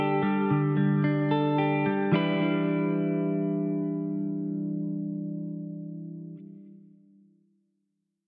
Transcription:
0.00 0.22 D3 soft
0.00 0.22 G3 soft
0.00 0.77 D4 soft
0.00 1.31 G4 soft
0.00 1.04 A4 soft
0.23 0.76 G3 soft
0.50 1.87 D3 soft
0.77 1.85 G3 soft
1.04 2.13 D4 soft
1.31 2.13 A4 soft
1.58 2.13 G4 soft
1.86 2.12 G3 soft
2.12 6.35 E3 soft
2.12 6.36 G3 soft
2.12 6.37 D4 soft
2.12 6.38 E4 soft
2.12 6.39 B4 soft

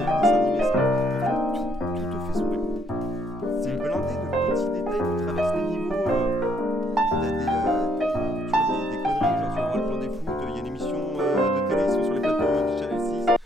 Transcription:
0.00 0.15 A#1 medium
0.00 0.15 D3 medium
0.07 0.23 D#5 medium
0.07 0.22 G5 medium
0.21 0.60 G3 medium
0.21 0.60 A3 soft
0.21 0.60 D4 soft
0.21 0.60 D#4 soft
0.21 0.60 F4 medium
0.21 0.57 F5 medium
0.25 0.58 D5 medium
0.59 0.76 C5 medium
0.59 0.74 D#5 medium
0.74 1.21 C2 medium
0.74 1.21 C3 medium
0.74 1.26 D5 medium
0.79 1.23 A#4 medium
1.22 1.27 F5 medium
1.26 1.66 A#3 soft
1.26 1.66 C4 soft
1.26 1.66 D4 soft
1.26 1.66 D#4 medium
1.26 2.31 D#5 medium
1.26 2.31 G5 medium
1.80 2.28 F2 medium
2.35 2.74 G3 soft
2.35 2.74 A3 soft
2.35 2.74 D4 soft
2.35 2.74 D#4 soft
2.35 2.74 F4 soft
2.89 3.36 A#1 medium
3.42 3.80 G3 soft
3.42 3.81 A#3 soft
3.42 3.81 D4 medium
3.80 4.29 D5 medium
3.95 4.41 F1 medium
4.33 4.49 C5 medium
4.47 4.86 G3 soft
4.47 4.86 A#3 soft
4.47 4.86 D4 medium
4.47 4.85 A#4 medium
4.86 5.34 G#4 medium
4.99 5.46 F2 medium
5.38 5.86 D#5 medium
5.53 5.90 F3 soft
5.53 5.91 G#3 soft
5.53 5.91 D#4 medium
5.91 6.06 D5 medium
6.06 6.51 A#1 medium
6.06 6.42 C5 medium
6.42 6.91 A#4 medium
6.58 6.96 G#3 medium
6.58 6.96 A#3 soft
6.58 6.96 D4 medium
6.97 7.44 A5 medium
7.11 7.57 D#2 medium
7.11 7.57 G3 medium
7.47 7.63 G5 medium
7.63 8.01 G3 medium
7.63 8.01 C4 soft
7.63 8.01 D#4 medium
7.63 8.00 F5 medium
8.00 8.48 D#5 medium
8.15 8.61 A#1 medium
8.53 9.01 A5 loud
8.68 9.05 G3 soft
8.68 9.06 C4 soft
8.68 9.06 D#4 medium
9.05 9.20 G5 medium
9.20 9.66 A1 medium
9.20 9.57 F5 medium
9.56 10.06 D#5 medium
9.74 10.12 G3 medium
9.74 10.12 A3 soft
9.74 10.12 C4 medium
10.27 10.73 D2 medium
10.80 11.18 F#3 soft
10.80 11.18 C4 soft
10.80 11.18 D4 medium
11.19 11.34 D4 medium
11.19 11.34 F#4 medium
11.19 11.34 A4 medium
11.19 11.34 D5 medium
11.34 11.80 G2 medium
11.34 11.71 C4 medium
11.34 11.71 C5 medium
11.70 12.19 D4 medium
11.70 12.19 G4 medium
11.70 12.20 A#4 medium
11.70 12.19 D5 medium
11.87 12.24 G3 medium
11.87 12.24 A#3 soft
11.87 12.25 F4 medium
12.23 12.39 D#4 medium
12.23 12.39 D#5 medium
12.39 12.84 D2 medium
12.39 13.24 D4 medium
12.39 13.24 G4 medium
12.39 13.24 A#4 medium
12.39 13.24 D5 medium
12.91 13.28 G3 soft
12.91 13.28 A#3 soft
12.91 13.27 F4 medium
13.28 13.36 F4 medium
13.28 13.36 A#4 medium
13.28 13.36 D5 medium
13.28 13.36 F5 loud

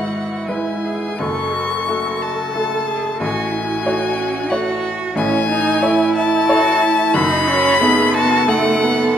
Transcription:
0.00 1.16 G#1 medium
0.00 1.16 G#2 medium
0.00 0.45 G#3 soft
0.00 0.45 E4 soft
0.00 1.16 E4 soft
0.00 0.52 F#4 medium
0.00 0.45 B4 soft
0.00 0.47 F#5 medium
0.47 1.16 G#3 soft
0.47 1.16 E4 soft
0.47 0.86 E4 medium
0.47 1.16 B4 soft
0.47 1.20 G#5 medium
0.85 1.19 G#4 medium
1.19 3.16 F#1 medium
1.19 3.15 F#2 medium
1.19 1.56 A4 medium
1.19 3.21 A4 medium
1.19 2.23 C#6 loud
1.54 1.88 F#4 medium
1.88 2.50 A3 soft
1.88 2.56 F#4 medium
1.88 2.51 F#4 medium
1.88 2.51 A4 soft
2.21 3.20 A5 medium
2.54 3.16 A3 soft
2.54 3.17 F#4 soft
2.54 2.89 A4 medium
2.54 3.17 A4 medium
2.87 3.19 G#4 medium
3.20 5.13 A1 medium
3.20 5.13 A2 medium
3.20 3.53 F#4 medium
3.20 5.15 F#4 medium
3.20 4.51 G#5 loud
3.52 3.84 E4 medium
3.83 4.47 A3 soft
3.83 4.17 D#4 medium
3.83 4.47 F#4 medium
3.83 4.47 C#5 medium
4.17 4.54 C#4 medium
4.50 5.12 A3 medium
4.50 5.13 F#4 medium
4.50 5.17 F#4 medium
4.50 5.13 C#5 medium
4.50 4.83 F#5 medium
5.15 7.11 A1 medium
5.15 7.11 A2 medium
5.15 5.46 C#4 medium
5.15 5.48 E4 medium
5.15 6.12 G#5 loud
5.49 5.84 D#4 medium
5.82 6.45 A3 medium
5.82 6.45 E4 medium
5.82 7.15 E4 medium
5.82 6.49 E4 medium
5.82 6.45 C#5 medium
6.16 7.15 A5 loud
6.48 7.11 A3 medium
6.48 7.11 E4 medium
6.48 6.84 F#4 medium
6.48 7.11 C#5 medium
6.82 7.17 E4 medium
7.14 9.15 F#1 medium
7.14 9.15 F#2 loud
7.14 7.48 D#4 loud
7.14 7.50 D#4 medium
7.14 8.15 B5 loud
7.47 7.83 C#4 loud
7.47 7.81 F#4 medium
7.79 8.44 A3 medium
7.79 8.49 B3 medium
7.79 8.44 D#4 medium
7.79 8.16 G#4 medium
7.79 8.44 A4 medium
8.14 8.48 F#4 loud
8.14 8.50 A5 loud
8.47 9.16 A3 medium
8.47 8.85 A3 loud
8.47 9.16 D#4 medium
8.47 9.16 A4 medium
8.47 9.17 A4 loud
8.47 9.17 F#5 loud
8.83 9.17 B3 medium

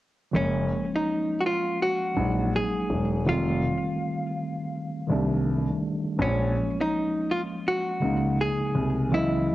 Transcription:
0.32 0.68 F#1 medium
0.32 1.33 F3 medium
0.32 1.33 G#3 medium
0.32 1.34 A#3 medium
0.36 1.35 C#4 medium
0.36 0.90 C#4 medium
0.96 1.41 D#4 medium
1.40 1.44 F#4 medium
1.46 1.82 F4 medium
1.82 2.55 F#4 medium
2.14 2.51 A#1 medium
2.14 2.88 F#3 medium
2.14 2.89 G#3 medium
2.14 2.90 A#3 medium
2.19 2.90 D#4 medium
2.56 3.24 G#4 medium
2.90 3.24 E1 medium
3.25 3.60 F1 medium
3.25 4.25 D#3 medium
3.25 4.26 G3 medium
3.25 4.27 A3 medium
3.29 4.27 C4 medium
3.29 5.43 F4 medium
5.07 5.65 C2 medium
5.07 5.81 D#3 medium
5.07 5.81 G3 medium
5.07 5.82 A3 medium
5.11 5.83 D4 medium
6.18 6.53 A#1 loud
6.18 7.19 F3 medium
6.18 7.19 G#3 medium
6.18 7.20 A#3 medium
6.18 6.81 C#4 medium
6.22 6.29 C4 medium
6.29 7.24 C#4 medium
6.81 7.32 D#4 medium
7.31 7.41 F4 medium
7.68 8.41 F#4 loud
8.00 8.36 C#2 medium
8.00 8.74 C#3 medium
8.00 8.74 G#3 medium
8.00 8.75 A#3 medium
8.04 8.76 D#4 medium
8.41 9.15 G#4 medium
8.75 9.09 C2 medium
9.09 9.46 C#2 medium
9.09 9.54 E3 medium
9.09 9.54 F#3 medium
9.09 9.54 B3 medium
9.13 9.54 E4 medium
9.13 9.54 D#5 medium

